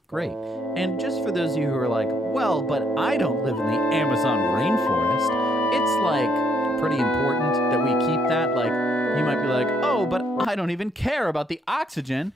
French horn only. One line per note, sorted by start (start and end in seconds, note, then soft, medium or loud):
0.54 1.36 C4 soft
1.38 2.20 C4 soft
2.21 3.10 C4 soft
3.12 3.56 C4 soft
3.57 4.45 D4 soft
4.43 5.30 C4 soft
5.29 5.69 B3 soft
5.69 6.13 A3 soft
6.12 6.56 D4 soft
6.54 6.99 C4 soft
6.97 8.49 B3 soft
8.66 9.08 B3 soft
9.07 9.47 A3 soft
9.48 9.94 G#3 soft
9.92 10.45 B3 soft